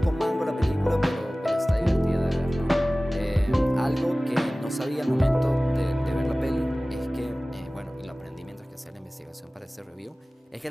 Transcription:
Already playing: felt piano C3 C4 D4 E4 A4 B4 F5, string machine C3 G3 E4 B4, upright piano B4
0.03 kick
0.20 upright piano A4, closed hi-hat
0.62 upright bass G1, kick, closed hi-hat
0.86 upright piano B4
1.04 snare, clap, closed hi-hat
1.45 upright piano E5, closed hi-hat
1.69 kick
1.81 felt piano F3 C4
1.86 upright bass F1, string machine F3 A3 E4 G4, felt piano E4, kick, closed hi-hat
1.91 felt piano G4 A4
2.31 closed hi-hat
2.52 closed hi-hat
2.70 upright piano D5, snare, clap, closed hi-hat
3.12 closed hi-hat
3.36 kick
3.47 felt piano C3 C4
3.53 upright bass C2, string machine D3 C4 D4, felt piano D4, upright piano C5, kick, closed hi-hat
3.58 felt piano E4 C5
3.96 closed hi-hat
4.37 snare, clap, closed hi-hat
4.81 closed hi-hat
5.03 closed hi-hat
5.07 felt piano C3
5.14 felt piano C4
5.20 upright bass C2, string machine D3 C4 E4 B4, felt piano D4, upright piano E5, kick
5.28 felt piano E4
5.35 felt piano B4

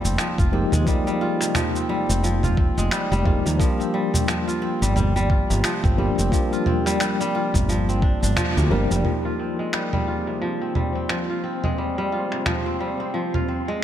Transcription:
Already playing: kora C3 F3 G3 G#3 F4, tine electric piano F3 A#3 D#4 G4
0.05 fretless electric bass F1, kora C4, shaker
0.18 kora F3, finger snap, shaker
0.38 fretless electric bass F1, kora F4, kick, shaker
0.52 tine electric piano F3 G#3 A#3 D#4 G4, kora C4
0.72 fretless electric bass D#2, kora G#3, mid tom, shaker
0.85 tine electric piano F3 A#3 D#4 G4, kora G3, kick, shaker
1.07 kora G3, shaker
1.21 kora F4
1.41 kora C3, finger snap, shaker
1.55 kora F3, finger snap, mid tom, shaker
1.75 kora C4, shaker
1.89 kora G3
2.09 fretless electric bass F1, kora C4, shaker
2.23 kora F3, shaker
2.43 kora F4, mid tom, shaker
2.57 kora C4, kick
2.77 fretless electric bass F1, kora G#3, shaker
2.91 kora G3, finger snap, shaker
3.12 fretless electric bass F1, kora G3, shaker
3.24 tine electric piano F3 G#3 A#3 D#4 G4, kora F4, kick, mid tom
3.46 fretless electric bass D#2, kora C3, shaker
3.57 tine electric piano F3 G3 A#3 D4 G4, kora F3, kick, shaker
3.80 kora C4, shaker
3.94 kora G3
4.14 kora C4, mid tom, shaker
4.28 kora F3, finger snap, shaker
4.48 kora F4, shaker
4.62 kora C4
4.82 fretless electric bass G1, kora G3, shaker
4.96 kora G3, mid tom, shaker
5.16 kora G3, shaker
5.30 kora F4, kick
5.50 fretless electric bass G1, kora C3, shaker
5.64 kora F3, finger snap, shaker
5.84 fretless electric bass G1, kora C4, kick, mid tom, shaker
5.97 tine electric piano F3 G3 A#3 D4 G4, kora G3
6.18 fretless electric bass F1, kora C4, shaker
6.30 tine electric piano F3 G3 A#3 D4, kora F3, kick, shaker
6.34 tine electric piano G4
6.53 kora F4, shaker
6.66 kora C4, mid tom
6.86 kora G3, finger snap, shaker
7.00 kora G3, finger snap, shaker
7.21 kora G3, shaker
7.35 kora F4
7.54 fretless electric bass G1, kora C3, kick, mid tom, shaker
7.69 kora F3, shaker
7.89 kora C4, shaker
8.02 kora D4, kick
8.23 fretless electric bass G1, kora D4, shaker
8.37 kora F3, finger snap, mid tom, shaker
8.57 fretless electric bass D2, kora C3, shaker
8.70 fretless electric bass G1, tine electric piano F3 G3 A#3 D4 A#4, kora G3
8.91 fretless electric bass F1, kora G3, shaker
9.03 tine electric piano F3 A#3 G4, kora F3, synth texture C4 C5, mid tom
9.25 kora F4
9.39 kora C4
9.59 kora G#3
9.73 kora G3, finger snap
9.93 kora G3, mid tom
10.07 kora F4
10.27 kora C3
10.42 kora F3
10.62 kora C4
10.75 kora G3, mid tom
10.95 kora C4
11.09 kora F3, finger snap
11.30 kora F4
11.44 kora C4
11.64 kora G#3, mid tom
11.78 kora G3
11.98 kora G3
12.12 kora F4
12.32 kora C3, finger snap
12.46 kora F3, finger snap, mid tom
12.66 kora C4
12.80 kora G3
13.00 kora C4
13.14 kora F3
13.34 kora F4, mid tom
13.48 kora C4
13.68 kora G#3

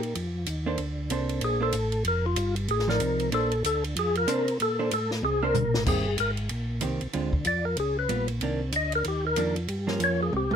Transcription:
Already playing: tonewheel organ A#2, hollow-body jazz guitar A#3 D#4 G4
0.03 ride
0.15 tonewheel organ F2, ride
0.46 tonewheel organ D#2, hi-hat pedal, ride
0.66 hollow-body jazz guitar A#3 D4 A4 C5
0.78 tonewheel organ D2, ride
1.10 tonewheel organ C2, hollow-body jazz guitar A#3 D4 A4 C5, hi-hat pedal, ride
1.29 ride
1.41 tonewheel organ A#1 G#4, ride
1.61 hollow-body jazz guitar A#3 D4 A4 C5, tonewheel organ A4
1.72 tonewheel organ A1, hi-hat pedal, ride
1.92 ride
2.05 tonewheel organ F1 A#4, ride
2.26 tonewheel organ F4
2.36 tonewheel organ G1, hi-hat pedal, ride
2.56 ride
2.68 tonewheel organ A1 G#4, ride
2.79 snare
2.88 hollow-body jazz guitar F3 D#4 D5, tonewheel organ A#4, snare
2.99 tonewheel organ C2, hi-hat pedal, ride
3.20 ride
3.32 tonewheel organ A#1 A4, hollow-body jazz guitar A#3 D4 A4 C5, ride
3.52 ride
3.64 tonewheel organ D2 A4, hi-hat pedal, ride
3.84 ride
3.96 tonewheel organ F2 G#4, ride
4.15 tonewheel organ A#4, ride
4.27 tonewheel organ C3, hollow-body jazz guitar A#3 D4 A4 C5, hi-hat pedal, ride
4.48 ride
4.60 tonewheel organ A#2 A4, ride
4.79 hollow-body jazz guitar A#3 D4 A4 C5
4.91 tonewheel organ A2 A4, hi-hat pedal, ride
5.11 snare
5.23 tonewheel organ C2 G#4, high tom
5.42 hollow-body jazz guitar A#3 D4 A4 C5, tonewheel organ A#4
5.54 tonewheel organ D2, floor tom, hi-hat pedal
5.65 tonewheel organ A#1
5.74 tonewheel organ A1, snare
5.86 tonewheel organ G1 G#4, hollow-body jazz guitar D#3 A#3 C4 G4, kick, crash
6.18 tonewheel organ G#1 A#4, hi-hat pedal, ride
6.37 ride
6.49 tonewheel organ A#1, ride
6.81 tonewheel organ C2, hollow-body jazz guitar D#3 A#3 C4 G4, hi-hat pedal, ride
7.01 tonewheel organ C2, ride
7.13 tonewheel organ D2, hollow-body jazz guitar D3 G#3 C4 F4, ride
7.33 kick
7.45 tonewheel organ F2 D5, hi-hat pedal, ride
7.65 tonewheel organ A#4
7.77 tonewheel organ C#2 G#4, ride
7.99 tonewheel organ B4
8.09 tonewheel organ A#1, hollow-body jazz guitar G3 B3 F4, hi-hat pedal, ride
8.28 ride
8.41 tonewheel organ C2, hollow-body jazz guitar D#3 A#3 D4, ride
8.72 tonewheel organ D2 D#5, hi-hat pedal, ride
8.92 tonewheel organ A#4, ride
9.04 tonewheel organ D#2 G4, ride
9.27 tonewheel organ A#4
9.36 tonewheel organ F2, hollow-body jazz guitar D#3 A#3 D4, hi-hat pedal, ride
9.56 ride
9.68 tonewheel organ G2, ride
9.87 hollow-body jazz guitar F3 A#3 C#4, snare
10.00 tonewheel organ F2 C#5, hi-hat pedal, ride
10.23 tonewheel organ G#4
10.33 tonewheel organ C2, mid tom
10.37 tonewheel organ G4
10.51 mid tom

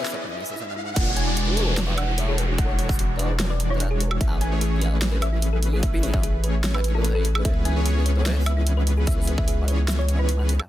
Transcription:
Already playing: sub bass F#1, supersaw synth E3 B3 C#4 G#4 B4, riser
0.05 snare
0.15 synth arpeggio sound E4
0.35 synth arpeggio sound E4
0.56 synth arpeggio sound E4
0.76 synth arpeggio sound E4
0.96 sub bass E1, supersaw synth E3 G#3 D4 F#4 C#5, synth arpeggio sound E4, synth pluck F#5, kick, closed hi-hat, crash, downlifter
1.17 synth arpeggio sound C#5, synth pluck G#5, closed hi-hat
1.27 supersaw synth E3 G#3 D4 F#4 D5
1.37 synth arpeggio sound F#4, closed hi-hat
1.57 supersaw synth E3 G#3 D4 F#4 C#5, synth arpeggio sound B4, closed hi-hat
1.77 synth arpeggio sound C#5, snare, closed hi-hat
1.88 synth arpeggio sound B4
1.98 synth pluck F#5, closed hi-hat, high woodblock
2.08 synth arpeggio sound E4
2.18 closed hi-hat
2.28 synth arpeggio sound G#4
2.38 closed hi-hat
2.49 synth arpeggio sound F#4
2.58 supersaw synth E3 G#3 D4 F#4 C#5, synth arpeggio sound E4, synth pluck F#5, kick, closed hi-hat
2.79 synth arpeggio sound C#5, closed hi-hat
2.89 supersaw synth E3 G#3 D4 F#4 C#5, synth pluck F#5, kick
2.99 synth arpeggio sound F#4, closed hi-hat
3.19 supersaw synth E3 G#3 D4 F#4 D5, synth arpeggio sound B4, closed hi-hat
3.40 synth arpeggio sound C#5, snare, closed hi-hat
3.50 synth arpeggio sound B4, synth pluck D5
3.60 closed hi-hat
3.70 supersaw synth E3 G#3 D4 F#4 C#5, synth arpeggio sound E4, synth pluck C#5
3.80 closed hi-hat
3.91 synth arpeggio sound G#4
4.00 closed hi-hat
4.11 synth arpeggio sound F#4, high woodblock
4.21 sub bass A1, supersaw synth E3 A3 C#4 G#4 B4, synth arpeggio sound E4, synth pluck E5, kick, closed hi-hat
4.41 synth arpeggio sound C#5, synth pluck G#5, closed hi-hat
4.51 supersaw synth E3 A3 C#4 G#4 C#5
4.61 synth arpeggio sound G#4, closed hi-hat
4.81 supersaw synth E3 A3 C#4 G#4 B4, synth arpeggio sound B4, closed hi-hat
5.02 synth arpeggio sound C#5, snare, closed hi-hat
5.12 synth arpeggio sound B4
5.22 synth pluck E5, closed hi-hat, high woodblock
5.33 synth arpeggio sound E4
5.42 closed hi-hat
5.53 synth arpeggio sound A4
5.63 closed hi-hat
5.73 synth arpeggio sound G#4
5.83 supersaw synth E3 A3 C#4 G#4 B4, synth arpeggio sound E4, synth pluck E5, kick, closed hi-hat
6.03 synth arpeggio sound C#5, closed hi-hat
6.14 supersaw synth E3 A3 C#4 G#4 B4, synth pluck E5, kick
6.23 synth arpeggio sound G#4, closed hi-hat
6.44 supersaw synth E3 A3 C#4 G#4 C#5, synth arpeggio sound B4, closed hi-hat
6.64 synth arpeggio sound C#5, snare, closed hi-hat
6.74 synth arpeggio sound B4, synth pluck B4, high woodblock
6.84 closed hi-hat
6.95 supersaw synth E3 A3 C#4 G#4 B4, synth arpeggio sound E4, synth pluck A4
7.04 closed hi-hat
7.15 synth arpeggio sound A4
7.25 closed hi-hat
7.35 synth arpeggio sound G#4, high woodblock
7.45 sub bass C#2, supersaw synth E3 B3 C#4 G#4 B4, synth arpeggio sound E4, synth pluck E5, kick, closed hi-hat
7.65 synth arpeggio sound E5, synth pluck G#5, closed hi-hat
7.76 supersaw synth E3 B3 C#4 G#4 C#5
7.86 synth arpeggio sound G#4, closed hi-hat
8.06 supersaw synth E3 B3 C#4 G#4 B4, synth arpeggio sound C#5, closed hi-hat
8.26 synth arpeggio sound E5, snare, closed hi-hat
8.37 synth arpeggio sound C#5
8.46 synth pluck E5, closed hi-hat, high woodblock
8.57 synth arpeggio sound E4
8.67 closed hi-hat
8.77 synth arpeggio sound B4
8.87 closed hi-hat
8.97 synth arpeggio sound G#4
9.07 supersaw synth E3 B3 C#4 G#4 B4, synth arpeggio sound E4, synth pluck E5, kick, closed hi-hat
9.27 synth arpeggio sound E5, closed hi-hat
9.38 supersaw synth E3 B3 C#4 G#4 B4, synth pluck E5, kick
9.48 synth arpeggio sound G#4, closed hi-hat
9.68 supersaw synth E3 B3 C#4 G#4 C#5, synth arpeggio sound C#5, closed hi-hat
9.88 synth arpeggio sound E5, snare, closed hi-hat
9.99 synth arpeggio sound C#5, synth pluck C#5
10.09 closed hi-hat
10.19 supersaw synth E3 B3 C#4 G#4 B4, synth arpeggio sound E4, synth pluck B4
10.29 closed hi-hat
10.39 synth arpeggio sound B4
10.49 closed hi-hat
10.60 synth arpeggio sound G#4, high woodblock

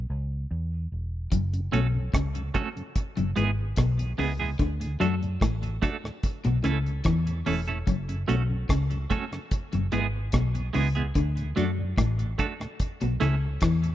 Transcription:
0.10 fingered electric bass C#2
0.51 fingered electric bass E2
0.92 fingered electric bass E1
1.32 fingered electric bass F#1, clean electric guitar F#2, kick, closed hi-hat
1.53 tonewheel organ F#2 C#3, closed hi-hat
1.72 fingered electric bass B1, clean electric guitar B2 A3 C#4 F#4 A4, tonewheel organ F#3 A3 C#4, closed hi-hat
1.95 tonewheel organ F#2 C#3
2.14 fingered electric bass C#2, clean electric guitar C#3, kick, cross-stick, closed hi-hat
2.35 tonewheel organ F#2 C#3, closed hi-hat
2.54 tonewheel organ F#3 A3 C#4, clean electric guitar A3 C#4 F#4 A4, kick, closed hi-hat
2.76 tonewheel organ F#2 C#3, closed hi-hat
2.96 kick, closed hi-hat
3.17 fingered electric bass F#1, tonewheel organ E2 B2, clean electric guitar F#2, closed hi-hat
3.36 fingered electric bass G#1, clean electric guitar G#2 G#3 B3 E4 G#4, tonewheel organ E3 G#3 B3, closed hi-hat
3.76 fingered electric bass B1, clean electric guitar B2, kick, cross-stick, closed hi-hat
3.99 tonewheel organ E2 B2, closed hi-hat
4.18 fingered electric bass C#2, clean electric guitar C#3 G#3 B3 E4 G#4, tonewheel organ E3 G#3 B3, open hi-hat
4.39 tonewheel organ E2 B2, clean electric guitar G#3 B3 E4 G#4
4.59 fingered electric bass D2, clean electric guitar D3, kick, closed hi-hat
4.80 tonewheel organ D2 A2, closed hi-hat
5.00 fingered electric bass F#2, tonewheel organ F#3 A3 D4, clean electric guitar F#3 A3 D4 F#4 A4, closed hi-hat
5.21 tonewheel organ D2 A2, closed hi-hat
5.41 fingered electric bass A1, clean electric guitar A2, kick, cross-stick, closed hi-hat
5.62 tonewheel organ D2 A2, closed hi-hat
5.82 tonewheel organ F#3 A3 D4, clean electric guitar A3 D4 F#4 A4, kick, closed hi-hat
6.04 tonewheel organ D2 A2, cross-stick
6.23 kick, closed hi-hat
6.44 fingered electric bass B1, tonewheel organ A2, clean electric guitar B2, closed hi-hat
6.63 fingered electric bass C#2, clean electric guitar C#3 A3 C#4 E4 A4, tonewheel organ E3 A3 C#4, cross-stick, closed hi-hat
6.86 closed hi-hat
7.04 fingered electric bass E2, clean electric guitar E3, kick, cross-stick, closed hi-hat
7.27 tonewheel organ A2, closed hi-hat
7.46 fingered electric bass E1, clean electric guitar E2 A3 C#4 E4 A4, tonewheel organ E3 A3 C#4, open hi-hat
7.68 tonewheel organ A2, clean electric guitar A3 C#4 E4 A4, closed hi-hat
7.87 fingered electric bass F#1, clean electric guitar F#2, kick, closed hi-hat
8.09 tonewheel organ F#2 C#3, closed hi-hat
8.28 fingered electric bass B1, clean electric guitar B2 A3 C#4 F#4 A4, tonewheel organ F#3 A3 C#4, closed hi-hat
8.50 tonewheel organ F#2 C#3
8.69 fingered electric bass C#2, clean electric guitar C#3, kick, cross-stick, closed hi-hat
8.90 tonewheel organ F#2 C#3, closed hi-hat
9.10 tonewheel organ F#3 A3 C#4, clean electric guitar A3 C#4 F#4 A4, kick, closed hi-hat
9.32 tonewheel organ F#2 C#3, cross-stick, closed hi-hat
9.51 kick, closed hi-hat
9.73 fingered electric bass F#1, tonewheel organ E2 B2, clean electric guitar F#2, closed hi-hat
9.92 fingered electric bass G#1, clean electric guitar G#2 G#3 B3 E4 G#4, tonewheel organ E3 G#3 B3, closed hi-hat
10.32 fingered electric bass B1, clean electric guitar B2, kick, cross-stick, closed hi-hat
10.55 tonewheel organ E2 B2, closed hi-hat
10.73 fingered electric bass C#2, clean electric guitar C#3 G#3 B3 E4 G#4, tonewheel organ E3 G#3 B3, open hi-hat
10.95 tonewheel organ E2 B2, clean electric guitar G#3 B3 E4 G#4, closed hi-hat
11.15 fingered electric bass D2, clean electric guitar D3, kick, closed hi-hat
11.37 tonewheel organ D2 A2, closed hi-hat
11.56 fingered electric bass F#2, tonewheel organ F#3 A3 D4, clean electric guitar F#3 A3 D4 F#4 A4, closed hi-hat
11.77 tonewheel organ D2 A2
11.98 fingered electric bass A1, clean electric guitar A2, kick, cross-stick, closed hi-hat
12.18 tonewheel organ D2 A2, closed hi-hat
12.38 tonewheel organ F#3 A3 D4, clean electric guitar A3 D4 F#4 A4, kick, closed hi-hat
12.60 tonewheel organ D2 A2, cross-stick, closed hi-hat
12.80 kick, closed hi-hat
13.01 fingered electric bass B1, tonewheel organ A2, clean electric guitar B2, closed hi-hat
13.20 fingered electric bass C#2, clean electric guitar C#3 A3 C#4 E4 A4, tonewheel organ E3 A3 C#4, cross-stick, closed hi-hat
13.61 fingered electric bass E2, clean electric guitar E3, kick, cross-stick, closed hi-hat
13.83 tonewheel organ A2, closed hi-hat

